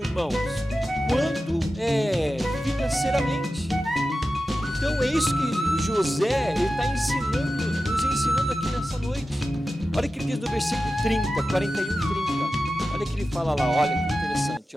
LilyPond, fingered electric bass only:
\new Staff \with { instrumentName = "Fingered electric bass" } { \clef bass \time 4/4 \key cis \minor \tempo 4 = 115 cis,16 r16 gis,,16 r16 gis,,8 r16 cis,16 cis8 r16 e,8 r16 cis16 r16 | cis,16 r16 gis,,16 r16 gis,,8 r16 cis,16 cis8 r16 e,8 r16 cis16 r16 | cis,16 r16 gis,,16 r16 gis,,8 r16 cis,16 cis8 r16 e,8 r16 cis16 r16 | cis,16 r16 gis,,16 r16 gis,,8 r16 cis,16 cis8 e,8 dis,8 cis,8 |
cis,16 r16 gis,,16 r16 gis,,8 r16 cis,16 cis8 r16 e,8 r16 cis16 r16 | cis,16 r16 gis,,16 r16 gis,,8 r16 cis,16 cis8 r16 e,8 r16 cis16 r16 | cis,16 r16 gis,,16 r16 gis,,8 r16 cis,16 cis8 r16 e,8 r16 cis16 r16 | }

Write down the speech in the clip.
irmãos, quanto é, financeiramente. Então é isso que José está ensinando, nos ensinando aqui nessa noite. Olha o que ele diz no versículo 30, 41, 30. Olha o que ele fala lá, olha que interessante,